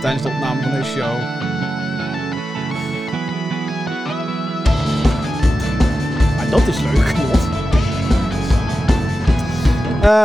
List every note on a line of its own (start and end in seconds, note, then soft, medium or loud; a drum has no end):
0.00 1.38 A4 medium
0.00 1.37 E5 medium
0.00 1.37 D6 medium
0.00 9.23 E6 medium
0.06 0.42 D3 loud
0.06 0.44 E3 loud
0.06 0.27 A3 loud
0.06 0.25 D4 loud
0.06 0.25 A4 loud
0.06 0.12 A5 loud
0.25 0.44 A3 medium
0.25 0.44 D4 medium
0.25 0.44 A4 medium
0.25 0.62 A5 loud
0.44 0.83 D3 loud
0.44 0.82 E3 loud
0.44 0.66 A3 loud
0.44 0.64 D4 loud
0.44 0.63 A4 loud
0.63 0.82 A3 medium
0.63 0.83 D4 medium
0.63 0.83 A4 medium
0.63 0.81 F#5 medium
0.82 1.03 E3 medium
0.82 1.01 A3 medium
0.82 1.01 D4 medium
0.82 1.01 A4 medium
0.82 1.03 E5 medium
1.02 1.41 D3 medium
1.02 1.20 E3 medium
1.02 1.20 A3 medium
1.02 1.21 D4 medium
1.02 1.21 A4 medium
1.02 1.41 F#5 medium
1.21 1.41 E3 medium
1.21 1.40 A3 medium
1.21 1.40 D4 medium
1.21 1.39 A4 medium
1.40 1.59 F#2 medium
1.40 1.60 C#3 medium
1.40 1.61 E3 medium
1.40 1.61 A3 medium
1.40 1.61 C#4 medium
1.40 1.61 A4 medium
1.40 3.14 A4 medium
1.40 2.21 F#5 loud
1.40 4.65 F#5 medium
1.40 3.13 C#6 medium
1.61 1.97 F#2 loud
1.61 1.98 C#3 loud
1.61 1.81 E3 loud
1.61 1.80 A3 loud
1.61 1.79 C#4 loud
1.61 1.78 A4 loud
1.79 1.99 E3 medium
1.79 1.98 A3 medium
1.79 1.98 C#4 medium
1.79 1.99 A4 medium
1.98 2.37 F#2 loud
1.98 2.37 C#3 loud
1.98 2.19 E3 loud
1.98 2.17 A3 medium
1.98 2.16 C#4 loud
1.98 2.15 A4 loud
2.14 2.35 A3 medium
2.14 2.36 C#4 medium
2.14 2.36 A4 medium
2.14 2.32 A5 loud
2.19 2.35 E3 medium
2.33 2.56 E3 medium
2.33 2.55 A3 medium
2.33 2.54 C#4 medium
2.33 2.71 B5 loud
2.37 2.54 A4 medium
2.55 2.95 F#2 medium
2.55 2.95 C#3 medium
2.55 2.73 E3 medium
2.55 2.74 A3 medium
2.55 2.74 C#4 medium
2.55 2.75 A4 loud
2.71 2.95 E3 medium
2.71 2.94 A3 medium
2.71 3.08 C#6 loud
2.76 2.93 C#4 medium
2.76 2.92 A4 medium
2.93 3.12 E3 medium
2.93 3.13 A3 medium
2.93 3.12 C#4 medium
2.93 3.12 A4 medium
3.09 3.50 E3 loud
3.09 3.50 F#3 loud
3.09 3.28 B5 loud
3.09 4.65 B5 medium
3.14 3.33 B3 loud
3.14 3.33 E4 loud
3.14 4.66 G#4 medium
3.14 3.31 G#4 loud
3.29 3.51 G#4 medium
3.29 3.67 B5 loud
3.33 3.50 B3 medium
3.33 3.52 E4 medium
3.50 3.92 E3 loud
3.50 3.88 F#3 loud
3.50 3.71 B3 loud
3.50 3.70 E4 loud
3.50 3.68 G#4 loud
3.68 3.89 B3 medium
3.68 3.90 E4 medium
3.68 3.90 G#4 medium
3.68 3.87 G#5 medium
3.86 4.08 F#3 medium
3.86 4.09 B3 medium
3.86 4.08 E4 medium
3.86 4.04 F#4 medium
3.86 4.09 F#5 loud
3.91 4.07 G#4 medium
4.05 4.61 E4 medium
4.05 4.28 E4 medium
4.05 4.28 G#4 medium
4.05 4.65 E5 medium
4.10 4.65 E3 medium
4.10 4.26 F#3 medium
4.10 4.27 B3 medium
4.28 4.65 F#3 medium
4.28 4.47 B3 medium
4.28 4.48 E4 medium
4.28 4.45 G#4 medium
4.47 4.66 B3 medium
4.47 4.66 E4 medium
4.47 4.65 G#4 medium
4.64 4.84 D2 loud
4.64 5.04 D3 loud
4.64 5.03 E3 loud
4.64 4.86 A3 loud
4.64 9.23 A3 medium
4.64 4.85 D4 loud
4.64 5.19 E4 medium
4.64 4.84 A4 loud
4.64 5.26 E5 loud
4.64 7.52 E5 medium
4.64 7.52 D6 medium
4.64 kick loud
4.64 crash loud
4.76 closed hi-hat medium
4.84 5.03 D2 medium
4.84 5.04 A3 medium
4.84 5.05 D4 medium
4.84 5.05 A4 medium
4.84 closed hi-hat medium
4.95 closed hi-hat medium
5.04 5.22 D2 medium
5.04 5.43 D3 loud
5.04 5.42 E3 loud
5.04 5.25 A3 loud
5.04 5.23 D4 loud
5.04 5.23 A4 loud
5.04 kick loud
5.04 snare loud
5.04 closed hi-hat loud
5.14 closed hi-hat soft
5.21 5.42 D2 medium
5.21 5.43 D4 medium
5.21 5.42 G#4 medium
5.21 5.44 A4 medium
5.21 5.39 G#5 medium
5.21 closed hi-hat medium
5.25 5.43 A3 medium
5.34 closed hi-hat medium
5.39 5.63 E3 medium
5.39 5.63 A3 medium
5.39 5.60 A4 medium
5.39 5.59 A5 loud
5.39 kick loud
5.39 closed hi-hat loud
5.44 5.61 D2 medium
5.44 5.62 D4 medium
5.44 5.61 A4 medium
5.61 5.79 B1 medium
5.61 6.02 D3 medium
5.61 5.80 E3 medium
5.61 5.82 A3 medium
5.61 5.82 D4 loud
5.61 6.16 A4 medium
5.61 5.83 A4 loud
5.61 6.16 A5 loud
5.61 closed hi-hat medium
5.80 5.99 D2 medium
5.80 6.19 E3 medium
5.80 6.02 A3 medium
5.80 6.00 D4 medium
5.80 6.00 A4 medium
5.80 kick loud
5.80 snare loud
5.80 closed hi-hat loud
5.91 snare soft
5.91 closed hi-hat medium
6.00 6.18 D2 medium
6.00 6.20 A3 medium
6.00 6.20 D4 medium
6.00 6.21 A4 medium
6.00 closed hi-hat medium
6.10 snare soft
6.17 6.38 D2 loud
6.17 6.57 D3 loud
6.17 6.58 E3 loud
6.17 6.41 A3 loud
6.17 6.39 D4 loud
6.17 6.73 A4 medium
6.17 6.78 A5 loud
6.17 kick loud
6.17 closed hi-hat loud
6.21 6.39 A4 loud
6.29 closed hi-hat medium
6.38 6.56 D2 medium
6.38 6.58 A3 medium
6.38 6.58 D4 medium
6.38 6.59 A4 medium
6.38 closed hi-hat medium
6.48 closed hi-hat medium
6.57 6.76 D2 medium
6.57 6.97 D3 loud
6.57 6.96 E3 loud
6.57 6.79 A3 loud
6.57 6.77 D4 loud
6.57 6.77 A4 loud
6.57 kick loud
6.57 snare loud
6.57 closed hi-hat loud
6.75 6.95 D2 medium
6.75 6.96 D4 medium
6.75 6.97 A4 medium
6.75 6.92 B4 medium
6.75 6.95 B5 medium
6.75 closed hi-hat medium
6.80 6.96 A3 medium
6.86 closed hi-hat soft
6.93 7.16 E3 medium
6.93 7.13 C#5 medium
6.93 7.14 C#6 loud
6.93 kick loud
6.93 closed hi-hat loud
6.97 7.14 D2 medium
6.97 7.14 A3 medium
6.97 7.14 D4 medium
6.97 7.14 A4 medium
7.06 closed hi-hat soft
7.13 7.33 B1 medium
7.13 7.54 D3 medium
7.13 7.35 E3 medium
7.13 7.35 A3 medium
7.13 7.35 D4 loud
7.13 7.50 E4 medium
7.13 7.36 A4 loud
7.13 7.52 E5 medium
7.13 closed hi-hat medium
7.24 closed hi-hat soft
7.34 7.52 E2 medium
7.34 7.56 E3 medium
7.34 7.54 A3 medium
7.34 7.54 D4 medium
7.34 7.53 A4 medium
7.34 kick loud
7.34 snare loud
7.34 closed hi-hat loud
7.43 snare soft
7.51 7.72 F#1 medium
7.51 7.73 A3 medium
7.51 7.69 E4 medium
7.51 7.75 E4 medium
7.51 7.74 A4 medium
7.51 7.71 E5 medium
7.51 10.07 F#5 medium
7.51 9.25 C#6 medium
7.51 closed hi-hat medium
7.56 7.72 F#2 medium
7.56 7.72 C#3 medium
7.56 7.74 E3 medium
7.70 7.91 F#1 loud
7.70 8.11 F#2 loud
7.70 8.12 C#3 loud
7.70 8.25 E4 medium
7.70 8.32 E5 loud
7.70 kick loud
7.70 crash loud
7.74 7.94 E3 loud
7.74 7.93 A3 loud
7.74 7.93 E4 loud
7.74 7.91 A4 loud
7.82 closed hi-hat medium
7.92 8.10 F#1 medium
7.92 8.13 E3 medium
7.92 8.12 A3 medium
7.92 8.14 E4 medium
7.92 8.13 A4 medium
7.92 closed hi-hat medium
8.02 closed hi-hat medium
8.10 8.29 F#1 loud
8.10 8.51 F#2 loud
8.10 8.51 C#3 loud
8.10 8.33 E3 loud
8.10 8.32 A3 loud
8.10 kick loud
8.10 snare loud
8.10 closed hi-hat loud
8.14 8.32 E4 loud
8.14 8.30 A4 loud
8.21 closed hi-hat soft
8.31 8.48 F#1 medium
8.31 8.49 E3 medium
8.31 8.48 A3 medium
8.31 8.50 E4 medium
8.31 8.85 G#4 medium
8.31 8.50 A4 medium
8.31 8.88 G#5 medium
8.31 closed hi-hat medium
8.41 closed hi-hat medium
8.49 8.67 F#1 loud
8.49 8.69 E3 medium
8.49 8.67 A3 medium
8.49 8.68 E4 medium
8.49 8.66 A4 medium
8.49 kick loud
8.49 closed hi-hat loud
8.67 8.86 E1 medium
8.67 9.08 F#2 medium
8.67 9.08 C#3 medium
8.67 8.87 E3 medium
8.67 8.86 A3 medium
8.67 8.88 E4 medium
8.67 8.87 A4 medium
8.67 closed hi-hat medium
8.86 9.06 F#1 medium
8.86 9.10 E3 medium
8.86 9.08 A3 medium
8.86 9.08 E4 medium
8.86 9.23 A4 medium
8.86 9.06 A4 medium
8.86 9.25 A5 medium
8.86 kick loud
8.86 snare loud
8.86 closed hi-hat loud
8.99 snare soft
8.99 closed hi-hat medium
9.08 9.25 F#1 medium
9.08 9.27 E3 medium
9.08 9.26 A3 medium
9.08 9.28 E4 medium
9.08 9.26 A4 medium
9.08 closed hi-hat medium
9.19 snare soft
9.26 9.44 E1 loud
9.26 9.63 E3 loud
9.26 9.63 F#3 loud
9.26 9.47 B3 loud
9.26 9.46 E4 loud
9.26 10.07 G#4 medium
9.26 9.45 G#4 loud
9.26 10.07 G#5 loud
9.26 10.07 B5 medium
9.26 10.07 E6 medium
9.26 kick loud
9.26 snare medium
9.46 9.64 E1 loud
9.46 9.64 B3 medium
9.46 9.65 E4 medium
9.46 9.65 G#4 medium
9.64 9.83 E1 loud
9.64 10.03 E3 medium
9.64 10.02 F#3 loud
9.64 9.85 B3 loud
9.64 9.85 E4 loud
9.64 9.83 G#4 loud
9.64 kick loud
9.64 high tom medium
9.84 10.02 E1 medium
9.84 10.03 B3 medium
9.84 10.03 E4 medium
9.84 10.03 G#4 medium
9.84 high tom medium
10.03 10.07 E1 medium
10.03 10.07 F#3 medium
10.03 10.07 B3 medium
10.03 10.07 E4 medium
10.03 kick loud
10.03 mid tom medium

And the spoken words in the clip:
tijdens de opname van deze show. Maar dat is leuk, not. Godsamme. Eh,